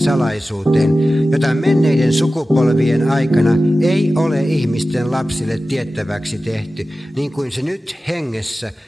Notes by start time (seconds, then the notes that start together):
Already playing: D#3 G#3 C4 F4
0.66 D#3 A#3 C#4 G4
1.66 D#3 A#3 C#4 G4
2.50 D#3 A#3 C#4 G4
3.30 D#3 G#3 C4 F4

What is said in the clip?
salaisuuteen, jota menneiden sukupolvien aikana ei ole ihmisten lapsille tiettäväksi tehty, niin kuin se nyt hengessä,